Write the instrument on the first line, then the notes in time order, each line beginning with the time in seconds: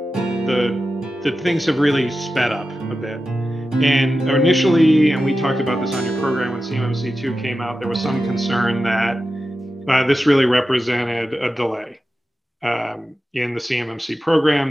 steel-string acoustic guitar
Already playing: F3
0.14 G2 G3 A#3 F4 A#4
1.02 G3
1.47 A#4
1.90 D3 F4
2.35 A#4
2.80 A2
3.26 A#2
3.72 C3 E4
4.20 C4
4.66 G3
5.16 G4
5.66 G2 D4
5.92 E4
6.18 A#4
6.71 A#2
7.26 A2
7.83 G2
7.94 G3
8.03 A#3
8.13 F4
8.23 A#4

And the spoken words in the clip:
the that things have really sped up a bit. And initially, and we talked about this on your program when CMMC2 came out, there was some concern that uh, this really represented a delay um, in the CMMC program.